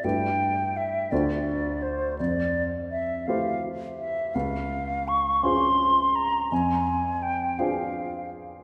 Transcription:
0.04 1.08 G2 soft
0.04 1.08 A3 soft
0.04 1.08 E4 soft
0.04 1.08 G4 soft
0.04 1.08 B4 soft
0.04 0.78 G5 medium
0.77 1.13 E5 soft
1.12 2.16 D2 soft
1.12 2.15 A3 soft
1.12 2.15 D4 soft
1.12 2.16 F4 soft
1.12 2.16 C5 soft
1.12 1.84 D5 soft
1.82 2.18 C5 soft
2.19 3.24 F2 soft
2.19 2.63 D5 medium
2.91 3.28 E5 medium
3.27 4.31 A3 soft
3.27 4.31 E4 soft
3.27 4.31 G4 soft
3.27 4.32 C5 soft
3.27 3.63 F5 soft
3.99 4.36 E5 soft
4.35 5.40 C#2 soft
4.35 5.10 F5 medium
5.08 5.45 C#6 medium
5.43 6.47 C#4 soft
5.43 6.48 F4 soft
5.43 6.48 G#4 soft
5.43 6.48 C5 soft
5.43 6.17 C6 medium
6.16 6.51 A#5 medium
6.52 7.55 F2 soft
6.52 7.24 G#5 medium
7.23 7.60 G5 medium
7.59 8.63 D4 soft
7.59 8.63 F4 soft
7.59 8.63 G#4 soft
7.59 8.63 C5 soft
7.59 8.32 F5 soft

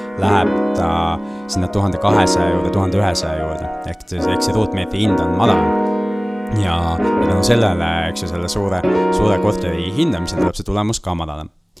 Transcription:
0.00 0.23 G#3 loud
0.00 0.25 B3 loud
0.00 0.26 D#4 loud
0.00 0.27 F#4 loud
0.00 0.43 A#4 loud
0.23 0.40 G#3 medium
0.23 0.41 B3 medium
0.23 0.42 D#4 medium
0.27 0.42 F#4 medium
0.27 0.43 G#4 loud
0.41 1.79 G#3 medium
0.41 1.79 C#4 medium
0.41 1.80 D#4 medium
0.41 0.51 F4 medium
0.46 1.81 B4 loud
0.52 1.84 F#4 medium
1.53 1.68 F5 medium
1.70 1.94 D#5 medium
1.94 2.34 C#5 medium
2.08 3.30 F#3 loud
2.08 3.31 C#4 medium
2.08 3.31 D#4 loud
2.12 3.32 F4 loud
2.12 3.32 A#4 loud
2.93 3.19 C#5 medium
3.21 3.36 D#5 medium
3.39 3.63 F5 medium
3.63 4.03 F#5 medium
4.18 4.91 B3 medium
4.18 4.92 C#4 medium
4.18 4.92 D#4 medium
4.18 4.93 F#4 medium
4.23 4.94 A#4 medium
5.04 5.41 B3 medium
5.04 5.42 C#4 medium
5.04 5.42 D#4 medium
5.08 5.43 F#4 medium
5.08 5.44 A#4 medium
5.46 6.68 G#3 loud
5.46 6.68 B3 medium
5.46 6.69 D#4 loud
5.46 6.70 F#4 loud
5.51 6.70 A#4 loud
6.98 7.15 G#3 medium
6.98 7.17 B3 loud
6.98 7.17 D#4 medium
6.98 7.18 F#4 medium
7.04 7.19 A#4 loud
7.17 8.55 G#3 medium
7.17 8.55 C#4 medium
7.17 8.56 D#4 medium
7.21 7.27 F4 medium
7.21 8.57 B4 loud
7.27 8.60 F#4 medium
8.84 10.05 F#3 loud
8.84 10.06 C#4 medium
8.84 10.07 D#4 medium
8.84 10.07 F4 medium
8.88 8.95 A4 loud
8.95 10.11 A#4 loud
10.37 10.48 F#3 loud
10.37 10.48 C#4 medium
10.37 10.48 D#4 medium
10.37 10.48 F4 medium
10.42 10.48 A#4 loud

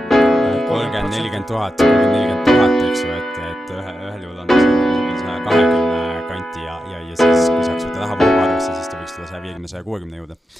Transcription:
0.00 0.13 A3 medium
0.00 0.11 C#4 medium
0.00 0.11 E4 medium
0.00 0.14 F#4 medium
0.11 1.36 B3 medium
0.11 1.36 C#4 medium
0.11 1.37 E4 medium
0.11 1.37 G#4 medium
1.79 2.45 B3 medium
1.79 2.47 C#4 medium
1.79 2.47 E4 medium
1.79 2.48 G#4 medium
2.47 3.72 B3 medium
2.47 3.72 D4 medium
2.47 3.73 F#4 medium
2.47 3.73 B4 medium
4.49 5.43 B3 medium
4.49 4.56 C#4 medium
4.49 5.44 F#4 medium
4.49 5.44 B4 medium
4.56 5.47 D4 medium
5.50 6.76 B3 medium
5.50 6.76 E4 medium
5.50 6.76 G#4 medium
5.50 6.76 B4 medium
7.19 8.13 B3 medium
7.19 8.13 E4 medium
7.19 8.14 G#4 medium
7.19 8.14 B4 medium
8.20 9.45 C#4 medium
8.20 9.46 E4 medium
8.20 9.46 F#4 medium
8.20 9.46 A4 medium

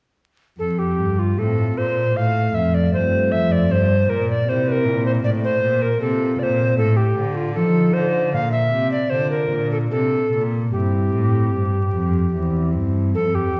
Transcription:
0.58 1.00 F2 soft
0.58 0.94 F2 soft
0.58 0.80 A4 medium
0.79 1.20 G4 medium
0.98 1.34 G2 soft
0.98 1.37 G2 soft
1.19 1.40 F4 medium
1.37 1.72 A2 soft
1.37 1.75 A2 soft
1.37 1.72 A3 soft
1.37 1.72 C4 soft
1.37 2.11 F4 soft
1.37 1.79 A4 medium
1.76 2.11 A#2 soft
1.76 2.14 A#2 soft
1.76 2.18 C5 medium
2.14 2.50 A2 soft
2.14 2.53 A2 soft
2.14 2.91 A3 soft
2.14 2.56 F5 medium
2.54 2.89 F2 soft
2.54 2.92 F2 soft
2.54 2.76 E5 medium
2.74 2.93 D5 medium
2.92 3.32 G2 soft
2.92 3.27 G2 soft
2.92 3.66 A3 soft
2.92 3.66 C4 soft
2.92 3.66 F4 soft
2.92 3.33 C5 medium
3.31 3.68 F2 soft
3.31 3.66 F2 soft
3.31 3.53 E5 medium
3.52 3.73 D5 medium
3.69 4.07 G2 soft
3.69 4.05 G2 soft
3.69 4.11 C5 medium
4.08 4.43 A#2 soft
4.08 4.46 A#2 medium
4.08 4.28 A#4 medium
4.30 4.50 D5 medium
4.46 4.86 C3 medium
4.46 4.81 C3 soft
4.46 5.20 C4 soft
4.46 5.20 E4 soft
4.46 4.69 C5 medium
4.68 5.05 A#4 medium
4.68 4.73 B4 medium
4.84 5.23 A#2 soft
4.84 5.20 A#2 soft
5.06 5.12 C5 medium
5.23 5.61 A2 medium
5.23 5.58 A2 soft
5.23 5.30 D5 medium
5.44 5.83 C5 medium
5.62 6.00 A#2 medium
5.62 5.97 A#2 soft
5.82 6.00 A#4 medium
6.01 6.35 C3 soft
6.01 6.38 C3 medium
6.01 6.74 C4 soft
6.01 6.74 F4 soft
6.01 6.41 A4 medium
6.39 6.74 A#2 soft
6.39 6.77 A#2 medium
6.39 6.44 D5 medium
6.43 6.77 C5 medium
6.78 7.12 A2 soft
6.78 7.16 A2 medium
6.78 6.98 A4 medium
6.97 7.37 G4 medium
7.17 7.57 D3 medium
7.17 7.52 D3 soft
7.35 7.54 F4 medium
7.54 7.94 F3 soft
7.54 7.90 F3 soft
7.54 8.29 D#4 soft
7.54 8.29 F4 soft
7.54 7.95 A4 medium
7.93 8.29 D3 soft
7.93 8.35 D3 soft
7.93 8.33 C5 medium
8.33 8.72 A#2 medium
8.33 8.68 A#2 soft
8.33 8.51 F5 medium
8.52 8.90 E5 medium
8.72 9.11 C3 soft
8.72 9.08 C3 soft
8.92 9.11 D5 medium
9.10 9.47 D3 soft
9.10 9.50 D3 soft
9.10 9.87 D4 soft
9.10 9.87 F4 soft
9.10 9.30 C5 medium
9.30 9.70 A#4 medium
9.51 9.90 A#2 soft
9.51 9.87 A#2 soft
9.72 9.78 A4 soft
9.91 10.31 C3 soft
9.91 10.28 C3 soft
9.91 10.43 A4 medium
10.32 10.68 A#2 soft
10.32 10.71 A#2 soft
10.72 11.11 G2 soft
10.72 11.08 G2 soft
10.72 11.49 C4 soft
10.72 11.49 E4 soft
10.72 12.70 G4 soft
11.12 11.48 A2 soft
11.12 11.52 A2 soft
11.53 11.92 G2 soft
11.53 11.89 G2 soft
11.93 12.32 F2 soft
11.93 12.29 F2 soft
12.33 12.75 E2 soft
12.33 12.70 E2 soft
12.33 13.10 C4 soft
12.33 13.10 E4 soft
12.74 13.16 G2 soft
12.74 13.10 G2 soft
13.14 13.54 F2 soft
13.14 13.50 F2 soft
13.14 13.36 A4 medium
13.35 13.59 G4 medium
13.54 13.59 E2 soft

